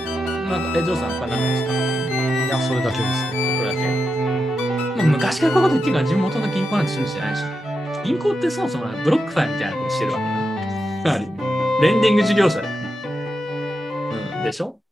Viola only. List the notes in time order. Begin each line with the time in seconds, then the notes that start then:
Already playing: G4
0.88 B4
1.29 A4
2.11 G4
2.52 E4
2.92 C5
3.34 A4
4.58 B4
5.00 G4
5.40 A4
6.28 B4
6.72 G4
6.97 B4
7.19 G5
7.42 F#5
7.64 E5
7.87 D5
8.08 B3
8.94 D4
9.15 E4
9.34 D4
9.75 C4
10.16 A3
10.57 G3
11.38 D4
11.59 D4
11.78 D4
12.00 D4
12.21 D4
12.40 D4
12.61 D4
12.83 D4
13.04 D4
13.25 D4
13.48 D4
14.33 F#4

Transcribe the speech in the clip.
うん。なんか、え、ジョーさん他何か言ってた？うん。いや、それだけです、僕からそれだけ？うん。まあ、昔からこういうこと言ってるから、自分元々銀行なんて信じてないしね。銀行ってそもそもブロックファイみたいなことしてるわけじゃん。ある意味。レンディング事業者だよね。うん。でしょ？